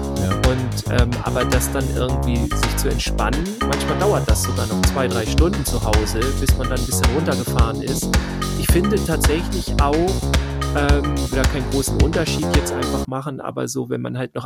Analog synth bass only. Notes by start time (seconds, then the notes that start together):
Already playing: C#2
0.31 G#1
0.86 G#1
1.26 B1
1.42 C#2
2.09 C#2
2.51 G#1
3.06 G#1
3.61 C#2
4.29 F#1
4.72 F#2
5.27 C#2
5.67 E1
5.82 F#1
6.49 F#1
6.92 F#2
7.47 C#2
7.87 E1
8.02 F#1
8.69 C#2
9.12 G#1
9.67 G#1
10.07 B1
10.22 C#2
10.89 C#2
11.32 G#1
11.87 G#1
12.27 C#2
12.42 F2
12.83 C#2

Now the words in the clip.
Ja. Und ähm, aber das dann irgendwie sich zu entspannen, manchmal dauert das sogar noch zwei, drei Stunden zu Hause, bis man dann ein bisschen runtergefahren ist. Ich finde tatsächlich auch, ähm, will da keinen großen Unterschied jetzt einfach machen, aber so, wenn man halt noch